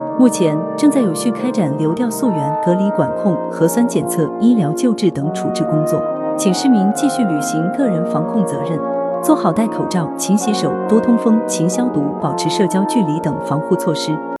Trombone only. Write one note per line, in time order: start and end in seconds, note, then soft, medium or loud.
0.10 2.33 D#3 soft
2.65 5.17 F3 soft
5.21 5.60 F#3 soft
5.63 6.89 D#3 soft
6.91 7.79 D#3 soft
7.78 9.34 F3 medium
9.51 10.36 F3 soft
10.38 11.24 F#3 soft
11.29 12.21 F#3 soft
12.19 13.12 F3 soft
13.13 14.36 F3 soft